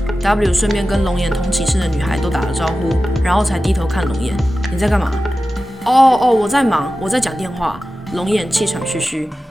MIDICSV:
0, 0, Header, 1, 5, 480
1, 0, Start_track
1, 0, Key_signature, -1, "major"
1, 0, Tempo, 491803
1, 1642, Time_signature, 4, 2, 24, 8
1, 8832, End_track
2, 0, Start_track
2, 0, Title_t, "Clean electric guitar"
2, 0, Program_c, 0, 27
2, 676, Note_on_c, 0, 69, 84
2, 907, Note_off_c, 0, 69, 0
2, 929, Note_on_c, 0, 72, 75
2, 1606, Note_off_c, 0, 72, 0
2, 2128, Note_on_c, 0, 70, 82
2, 2353, Note_off_c, 0, 70, 0
2, 2359, Note_on_c, 0, 69, 83
2, 3041, Note_off_c, 0, 69, 0
2, 5003, Note_on_c, 0, 67, 92
2, 5230, Note_off_c, 0, 67, 0
2, 5243, Note_on_c, 0, 70, 77
2, 5470, Note_off_c, 0, 70, 0
2, 5968, Note_on_c, 0, 67, 81
2, 6193, Note_off_c, 0, 67, 0
2, 6199, Note_on_c, 0, 65, 74
2, 6881, Note_off_c, 0, 65, 0
2, 8356, Note_on_c, 0, 69, 79
2, 8587, Note_off_c, 0, 69, 0
2, 8609, Note_on_c, 0, 72, 75
2, 8832, Note_off_c, 0, 72, 0
2, 8832, End_track
3, 0, Start_track
3, 0, Title_t, "Analog synth pad"
3, 0, Program_c, 1, 89
3, 0, Note_on_c, 1, 48, 84
3, 0, Note_on_c, 1, 53, 77
3, 0, Note_on_c, 1, 57, 77
3, 0, Note_on_c, 1, 65, 89
3, 0, Note_on_c, 1, 76, 78
3, 1604, Note_off_c, 1, 48, 0
3, 1604, Note_off_c, 1, 53, 0
3, 1604, Note_off_c, 1, 57, 0
3, 1604, Note_off_c, 1, 65, 0
3, 1604, Note_off_c, 1, 76, 0
3, 1642, Note_on_c, 1, 55, 74
3, 1642, Note_on_c, 1, 58, 76
3, 1642, Note_on_c, 1, 64, 75
3, 1643, Note_on_c, 1, 48, 83
3, 1643, Note_on_c, 1, 67, 92
3, 5443, Note_off_c, 1, 55, 0
3, 5443, Note_off_c, 1, 58, 0
3, 5443, Note_off_c, 1, 64, 0
3, 5444, Note_off_c, 1, 48, 0
3, 5444, Note_off_c, 1, 67, 0
3, 5481, Note_on_c, 1, 57, 75
3, 5482, Note_on_c, 1, 48, 79
3, 5482, Note_on_c, 1, 53, 71
3, 5482, Note_on_c, 1, 69, 89
3, 5483, Note_on_c, 1, 76, 74
3, 7383, Note_off_c, 1, 69, 0
3, 7402, Note_on_c, 1, 67, 89
3, 8832, Note_off_c, 1, 48, 0
3, 8832, Note_off_c, 1, 53, 0
3, 8832, Note_off_c, 1, 57, 0
3, 8832, Note_off_c, 1, 67, 0
3, 8832, Note_off_c, 1, 76, 0
3, 8832, End_track
4, 0, Start_track
4, 0, Title_t, "808-style bass"
4, 0, Program_c, 2, 38
4, 0, Note_on_c, 2, 29, 112
4, 413, Note_off_c, 2, 29, 0
4, 443, Note_on_c, 2, 29, 103
4, 903, Note_off_c, 2, 29, 0
4, 920, Note_on_c, 2, 29, 107
4, 1612, Note_off_c, 2, 29, 0
4, 1642, Note_on_c, 2, 36, 118
4, 2803, Note_off_c, 2, 36, 0
4, 2841, Note_on_c, 2, 36, 104
4, 3072, Note_off_c, 2, 36, 0
4, 3082, Note_on_c, 2, 36, 112
4, 3443, Note_on_c, 2, 40, 99
4, 3457, Note_off_c, 2, 36, 0
4, 3556, Note_off_c, 2, 40, 0
4, 3562, Note_on_c, 2, 36, 122
4, 4253, Note_off_c, 2, 36, 0
4, 4284, Note_on_c, 2, 36, 102
4, 4744, Note_off_c, 2, 36, 0
4, 4762, Note_on_c, 2, 36, 107
4, 5240, Note_on_c, 2, 34, 102
4, 5255, Note_off_c, 2, 36, 0
4, 5469, Note_off_c, 2, 34, 0
4, 8832, End_track
5, 0, Start_track
5, 0, Title_t, "Drums"
5, 89, Note_on_c, 9, 37, 101
5, 187, Note_off_c, 9, 37, 0
5, 202, Note_on_c, 9, 42, 69
5, 299, Note_off_c, 9, 42, 0
5, 440, Note_on_c, 9, 42, 78
5, 443, Note_on_c, 9, 36, 99
5, 538, Note_off_c, 9, 42, 0
5, 541, Note_off_c, 9, 36, 0
5, 681, Note_on_c, 9, 42, 72
5, 691, Note_on_c, 9, 26, 124
5, 778, Note_off_c, 9, 42, 0
5, 789, Note_off_c, 9, 26, 0
5, 919, Note_on_c, 9, 42, 70
5, 921, Note_on_c, 9, 36, 93
5, 1017, Note_off_c, 9, 42, 0
5, 1018, Note_off_c, 9, 36, 0
5, 1163, Note_on_c, 9, 42, 72
5, 1260, Note_off_c, 9, 42, 0
5, 1288, Note_on_c, 9, 37, 99
5, 1386, Note_off_c, 9, 37, 0
5, 1402, Note_on_c, 9, 42, 74
5, 1500, Note_off_c, 9, 42, 0
5, 1642, Note_on_c, 9, 36, 112
5, 1643, Note_on_c, 9, 42, 78
5, 1739, Note_off_c, 9, 36, 0
5, 1740, Note_off_c, 9, 42, 0
5, 1882, Note_on_c, 9, 42, 89
5, 1980, Note_off_c, 9, 42, 0
5, 2122, Note_on_c, 9, 42, 66
5, 2220, Note_off_c, 9, 42, 0
5, 2361, Note_on_c, 9, 42, 79
5, 2371, Note_on_c, 9, 37, 98
5, 2459, Note_off_c, 9, 42, 0
5, 2469, Note_off_c, 9, 37, 0
5, 2602, Note_on_c, 9, 42, 72
5, 2612, Note_on_c, 9, 26, 122
5, 2700, Note_off_c, 9, 42, 0
5, 2710, Note_off_c, 9, 26, 0
5, 2841, Note_on_c, 9, 42, 72
5, 2842, Note_on_c, 9, 36, 93
5, 2939, Note_off_c, 9, 36, 0
5, 2939, Note_off_c, 9, 42, 0
5, 2969, Note_on_c, 9, 37, 98
5, 3067, Note_off_c, 9, 37, 0
5, 3082, Note_on_c, 9, 36, 97
5, 3084, Note_on_c, 9, 42, 73
5, 3180, Note_off_c, 9, 36, 0
5, 3181, Note_off_c, 9, 42, 0
5, 3323, Note_on_c, 9, 42, 78
5, 3421, Note_off_c, 9, 42, 0
5, 3562, Note_on_c, 9, 36, 107
5, 3563, Note_on_c, 9, 42, 73
5, 3660, Note_off_c, 9, 36, 0
5, 3661, Note_off_c, 9, 42, 0
5, 3803, Note_on_c, 9, 42, 88
5, 3900, Note_off_c, 9, 42, 0
5, 3930, Note_on_c, 9, 37, 100
5, 4027, Note_off_c, 9, 37, 0
5, 4043, Note_on_c, 9, 42, 66
5, 4140, Note_off_c, 9, 42, 0
5, 4281, Note_on_c, 9, 46, 54
5, 4284, Note_on_c, 9, 36, 96
5, 4379, Note_off_c, 9, 46, 0
5, 4381, Note_off_c, 9, 36, 0
5, 4522, Note_on_c, 9, 42, 71
5, 4532, Note_on_c, 9, 26, 124
5, 4619, Note_off_c, 9, 42, 0
5, 4630, Note_off_c, 9, 26, 0
5, 4760, Note_on_c, 9, 42, 71
5, 4761, Note_on_c, 9, 36, 92
5, 4857, Note_off_c, 9, 42, 0
5, 4859, Note_off_c, 9, 36, 0
5, 5002, Note_on_c, 9, 42, 74
5, 5100, Note_off_c, 9, 42, 0
5, 5128, Note_on_c, 9, 37, 103
5, 5225, Note_off_c, 9, 37, 0
5, 5242, Note_on_c, 9, 42, 48
5, 5302, Note_off_c, 9, 42, 0
5, 5302, Note_on_c, 9, 42, 61
5, 5362, Note_off_c, 9, 42, 0
5, 5362, Note_on_c, 9, 42, 69
5, 5423, Note_off_c, 9, 42, 0
5, 5423, Note_on_c, 9, 42, 78
5, 5520, Note_off_c, 9, 42, 0
5, 8832, End_track
0, 0, End_of_file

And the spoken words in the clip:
W 顺便跟龙眼同寝室的女孩都打了招呼，然后才低头看龙眼：“你在干嘛？”“哦哦，我在忙，我在讲电话。”龙眼气喘吁吁。